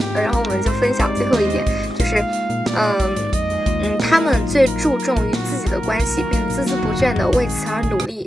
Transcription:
Already playing: G#3 C4 D#4 F4 G5
0.00 G#2 G4, snare
0.16 closed hi-hat
0.33 A#4, kick, closed hi-hat
0.50 G2, closed hi-hat
0.66 G#2 C5, kick, closed hi-hat
0.83 G#3 G4 C5, closed hi-hat
0.99 G#3 C4 D#4 G4 D5, kick, closed hi-hat
1.16 G2, closed hi-hat
1.33 D#2 G#3 G4 C5 D#5, snare
1.50 closed hi-hat
1.66 G#1, kick, closed hi-hat
1.83 closed hi-hat
1.99 A#1 G#3 A#3 D#4 F4 F5, kick, closed hi-hat
2.16 closed hi-hat
2.33 closed hi-hat
2.50 A#2, closed hi-hat
2.66 A#2 D5, snare
2.83 closed hi-hat
3.00 kick, closed hi-hat
3.16 G#2, closed hi-hat
3.33 F2 D#5, kick, closed hi-hat
3.50 F3 D#4 G#4, closed hi-hat
3.66 D#2 G#3 A#3 D#4 F4, kick, closed hi-hat
3.83 closed hi-hat
4.00 A#2 F3 D#4 G#4 A#4, snare
4.17 closed hi-hat
4.32 A#1 F#3 A#3 D#4 F4, kick, closed hi-hat
4.50 G#1, closed hi-hat
4.66 A#1 A#4, closed hi-hat
4.83 closed hi-hat
5.00 closed hi-hat
5.16 A#2, kick, closed hi-hat
5.33 A#2 F#4, snare
5.50 closed hi-hat
5.66 A#4, kick, closed hi-hat
5.83 A#1, closed hi-hat
6.00 C2, kick, closed hi-hat
6.16 D#3 A#3 F#4, closed hi-hat
6.32 A#1 F#3 A#3 D#4 F5, kick, closed hi-hat
6.50 A#1, closed hi-hat
6.66 D#3 A#3 F#4, snare
6.83 F1, high tom
7.00 F#1, mid tom
7.16 G#1, floor tom
7.32 A#1 D#3 G#3 C4 D#4 G#4, kick, closed hi-hat
7.49 closed hi-hat
7.66 closed hi-hat
7.83 A#2, kick, closed hi-hat
8.00 A#2, cross-stick, closed hi-hat

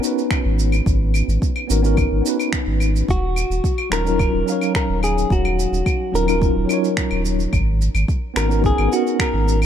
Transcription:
0.00 B3 C#4 D#4, shaker
0.04 F#4 B4
0.18 shaker
0.31 finger snap, kick, claves, shaker
0.45 G#1
0.59 shaker
0.72 claves, shaker
0.86 G#1, kick, shaker
1.14 claves, shaker
1.28 G#1, shaker
1.42 kick, shaker
1.56 claves
1.67 G#1 B3 C#4 D#4 F#4 A#4, shaker
1.82 B3 C#4 D#4 F#4 A#4, shaker
1.97 kick, claves, shaker
2.12 G#1
2.21 B3 C#4 D#4
2.26 F#4 B4, shaker
2.40 claves, shaker
2.53 finger snap, kick, shaker
2.67 G#1
2.80 claves, shaker
2.96 shaker
3.08 D#1 F#4, kick, shaker
3.36 claves, shaker
3.50 D#1, shaker
3.64 kick, shaker
3.78 claves
3.90 D#1 F#3 C#4 D#4 F4 A#4, finger snap, shaker
3.94 A#4
4.04 F#3 C#4 D#4 F4 A#4, shaker
4.19 kick, claves, shaker
4.34 D#1
4.44 F#3 C#4
4.48 D#4 F5, shaker
4.52 C#5
4.61 claves, shaker
4.75 A#4, finger snap, kick, shaker
4.89 D#1
5.03 G#4, claves, shaker
5.18 shaker
5.30 D#1 F#4, kick, shaker
5.45 claves
5.59 shaker
5.72 D#1, shaker
5.86 kick, claves, shaker
6.12 D#1 F#3 C#4 D#4 F4 A#4, shaker
6.16 A#4
6.26 F#3 C#4 D#4 F4 A#4, claves, shaker
6.42 kick, shaker
6.56 D#1
6.65 F#3 C#4 D#4, claves
6.70 F4 C#5, shaker
6.84 shaker
6.97 finger snap, kick, shaker
7.11 D#1, claves
7.25 shaker
7.40 shaker
7.53 G#1, kick, claves, shaker
7.81 shaker
7.95 G#1, claves, shaker
8.08 kick, shaker
8.34 G#1 B3 C#4 D#4 F#4 A#4, finger snap, claves, shaker
8.38 A#4
8.48 B3 C#4 D#4 F#4, shaker
8.52 A#4
8.64 G#4, kick, shaker
8.78 G#1, claves
8.88 B3 C#4 D#4
8.92 F#4 A#4, shaker
9.07 shaker
9.19 A#4, finger snap, kick, claves, shaker
9.34 G#1
9.48 shaker
9.62 claves

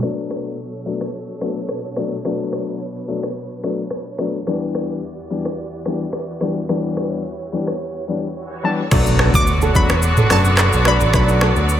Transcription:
0.02 B2 F#3 A3 B3 D4 A4 C#5, finger snap, cross-stick
0.31 finger snap, cross-stick
0.86 F#3 A3 B3 D4
1.01 finger snap, cross-stick
1.41 F#3 A3 B3 D4, finger snap, cross-stick
1.69 finger snap, cross-stick
1.96 F#3 A3 B3 D4, finger snap, cross-stick
2.25 F#3 A3 B3 D4 B4, finger snap, cross-stick
2.53 finger snap, cross-stick
3.08 F#3 A3 B3 D4
3.23 finger snap, cross-stick
3.64 F#3 A3 B3 D4, finger snap, cross-stick
3.91 finger snap, cross-stick
4.18 F#3 A3 B3 D4, finger snap, cross-stick
4.47 E2 E3 G3 B3 D4 F#4 G4 D5, finger snap, cross-stick
4.75 finger snap, cross-stick
5.30 E3 G3 B3 D4
5.45 finger snap, cross-stick
5.86 E3 G3 B3 D4, finger snap, cross-stick
6.13 finger snap, cross-stick
6.41 E3 G3 B3 D4, finger snap, cross-stick
6.69 E3 G3 B3 D4 C#5, finger snap, cross-stick
6.97 finger snap, cross-stick
7.52 E3 G3 B3 D4
7.67 finger snap, cross-stick
8.08 E3 G3 B3 D4
8.63 E3 G3 B3 D4 A5
8.91 B1 D3 F#3 A3 B3 D4 F#4 A4 D5, finger snap, kick, cross-stick, crash, impact, shaker
9.06 shaker
9.19 A4, finger snap, cross-stick
9.34 D2 B4 D6, kick, shaker
9.47 shaker
9.62 A4, shaker
9.75 E2 F#3 A3 B3 D4 F#4 B5, kick, shaker
9.89 finger snap, cross-stick, shaker
10.02 shaker
10.17 A4, mid tom, shaker
10.30 F#2 F#3 A3 B3 D4 B4 A5, finger snap, cross-stick, open hi-hat, shaker
10.45 shaker
10.57 finger snap, cross-stick, clap, shaker
10.73 B1, shaker
10.85 F#3 A3 B3 D4 D5 B5, finger snap, cross-stick
11.01 A1, shaker
11.14 B1 F#3 A3 B3 D4 D5 B5, finger snap, kick, cross-stick, shaker
11.29 shaker
11.41 A4, finger snap, cross-stick
11.56 D2 B4, shaker
11.69 shaker

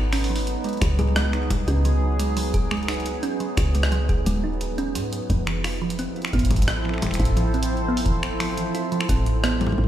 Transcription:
Already playing: G#1 F#3 B3 D#4 B4
0.13 C#4, finger snap, open hi-hat
0.24 open hi-hat
0.28 F#3 G#4
0.36 open hi-hat
0.47 closed hi-hat
0.64 G#3, closed hi-hat
0.69 closed hi-hat
0.73 closed hi-hat
0.77 closed hi-hat
0.82 C#2 F#3, finger snap, kick, closed hi-hat
0.90 closed hi-hat
0.94 closed hi-hat
0.99 G#4, closed hi-hat, low conga
1.16 G#3, cross-stick, closed hi-hat
1.33 D#4, finger snap, closed hi-hat
1.50 kick, closed hi-hat, low conga
1.68 C#2 C#4, closed hi-hat
1.85 F#3, closed hi-hat
2.19 G#3, closed hi-hat
2.37 F#3, open hi-hat
2.54 G#4, kick, closed hi-hat
2.71 G#3, finger snap, closed hi-hat
2.77 closed hi-hat
2.83 closed hi-hat
2.88 D#4, finger snap, closed hi-hat, open hi-hat
2.94 closed hi-hat
3.00 closed hi-hat
3.06 closed hi-hat
3.23 C#4, closed hi-hat
3.40 F#3, closed hi-hat
3.57 C#2, finger snap, kick, closed hi-hat
3.75 G#3, closed hi-hat
3.83 cross-stick
3.92 F#3, closed hi-hat
4.09 G#4, kick, closed hi-hat
4.26 D#1 G#3, closed hi-hat
4.44 D#4
4.61 closed hi-hat
4.78 C#4, closed hi-hat
4.95 G#2 F#3, closed hi-hat
5.13 closed hi-hat
5.30 F1 F3, kick, closed hi-hat
5.43 E3 C4, finger snap, closed hi-hat
5.48 E4
5.64 F4, finger snap, open hi-hat
5.82 F3
5.88 A4, closed hi-hat
5.99 C4, closed hi-hat
6.16 closed hi-hat
6.22 finger snap, closed hi-hat
6.28 C5, closed hi-hat
6.33 A1 B3, kick, closed hi-hat
6.38 kick, closed hi-hat
6.42 kick, closed hi-hat
6.46 kick
6.51 E3, kick, closed hi-hat, low conga
6.55 kick, closed hi-hat
6.59 kick, closed hi-hat
6.63 kick
6.68 cross-stick, closed hi-hat
6.85 F3, finger snap
6.89 finger snap
6.94 finger snap
6.98 finger snap
7.02 E3, finger snap, kick, closed hi-hat, low conga
7.07 finger snap
7.11 finger snap, kick, closed hi-hat
7.15 finger snap
7.19 A1 F4, kick, closed hi-hat
7.25 kick, closed hi-hat
7.37 F3, closed hi-hat
7.54 C4, closed hi-hat
7.63 closed hi-hat
7.66 closed hi-hat
7.77 closed hi-hat
7.88 B3
7.97 open hi-hat
8.06 E3, kick, closed hi-hat
8.23 finger snap, closed hi-hat
8.40 F3, finger snap, open hi-hat
8.57 E3, closed hi-hat
8.75 F4, closed hi-hat
8.92 F3, closed hi-hat
9.01 finger snap
9.09 A1 C4, kick, closed hi-hat
9.26 closed hi-hat
9.44 B3, cross-stick, closed hi-hat
9.61 E3, closed hi-hat, low conga
9.67 low conga
9.72 low conga
9.78 A1, low conga
9.84 low conga

